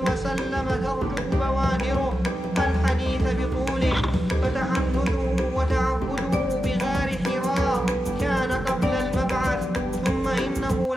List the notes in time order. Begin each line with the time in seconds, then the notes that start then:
0.06 G1 D4 A4, finger snap, kick, cross-stick
0.25 high conga
0.38 G3 B3 D4 E4 G4, finger snap, cross-stick
0.56 A1 E4 G4
0.70 G1 D4 A4, kick, high conga
1.01 G1 G3 B3 D4 E4 G4, low conga
1.17 G4 B4, finger snap, cross-stick, high conga
1.32 C2 G3 C4 D#4 G4, kick, low conga
1.64 G4 B4, kick, high conga
1.80 G3 C4 D#4 G4 A4 C5, finger snap, cross-stick
1.94 G4 C5, kick, low conga
2.11 high conga
2.25 G3 C4 D#4 G4 B4, finger snap, cross-stick
2.44 G4 B4, high conga
2.56 D#2 G3 C4 D#4 G4 A4, finger snap, kick, cross-stick
2.74 high conga
2.88 D#4 G4, finger snap, cross-stick
3.06 B1 G3 C4 D#4 G4
3.20 C2 D#4 A4, kick, high conga
3.37 G3 C4 D#4 G4
3.51 B1 D#4 G4, low conga
3.67 G4 B4, finger snap, cross-stick, high conga
3.82 C2 G3 C4 D#4 G4, kick, low conga
4.13 G4 B4, kick, high conga
4.30 D2 G3 C4 D#4 G4 A4 C5, finger snap, cross-stick
4.45 G4 C5, kick, low conga
4.61 high conga
4.75 C2 G3 C4 D#4 G4 B4, finger snap, cross-stick
4.94 G4 B4, high conga
5.06 C2 D#4 A4, finger snap, kick, cross-stick
5.25 high conga
5.38 G3 C4 D#4 G4, finger snap, cross-stick
5.56 D2 D#4 G4
5.70 C2 D#4 A4, kick, high conga
6.01 F#1 G3 C4 D#4 G4, low conga
6.18 G4 B4, finger snap, cross-stick, high conga
6.32 G1 G3 B3 D4 G4 D5, kick, low conga, shaker
6.50 shaker
6.64 G4 B4, kick, high conga, shaker
6.80 G3 B3 D4 G4 B4 D5, finger snap, cross-stick, shaker
6.94 B4 D5, kick, low conga, shaker
7.11 high conga, shaker
7.25 G3 B3 D4 G4 B4, finger snap, cross-stick, shaker
7.44 G4 B4, high conga, shaker
7.56 B1 G3 B3 D4 G4 A4 B4, finger snap, kick, cross-stick, shaker
7.74 high conga, shaker
7.88 E4 G4 B4, finger snap, cross-stick, shaker
8.05 G1 G3 B3 D4 E4 G4, shaker
8.20 A1 D4 A4, kick, high conga, shaker
8.37 G3 B3 D4 G4, shaker
8.51 G1 E4 G4, low conga, shaker
8.67 G4 B4, finger snap, cross-stick, high conga, shaker
8.82 G1 G3 B3 D4 G4 D5, kick, low conga, shaker
9.00 shaker
9.13 G4 B4, kick, high conga, shaker
9.29 A1 G3 B3 D4 G4 B4 D5, finger snap, cross-stick, shaker
9.44 B4 D5, kick, low conga, shaker
9.61 high conga, shaker
9.75 G1 G3 B3 D4 G4 B4, finger snap, cross-stick, shaker
9.93 G4 B4, high conga, shaker
10.06 G1 D4 A4, finger snap, kick, cross-stick, shaker
10.24 high conga, shaker
10.37 G3 B3 D4 E4 G4, finger snap, cross-stick, shaker
10.55 A1 E4 G4, shaker
10.70 G1 D4 A4, kick, high conga, shaker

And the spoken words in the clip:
وسلم ترجف بوادره الحديث بطوله فتحنثه وتعبده بغار حراء كان قبل المبعث. ثم إنه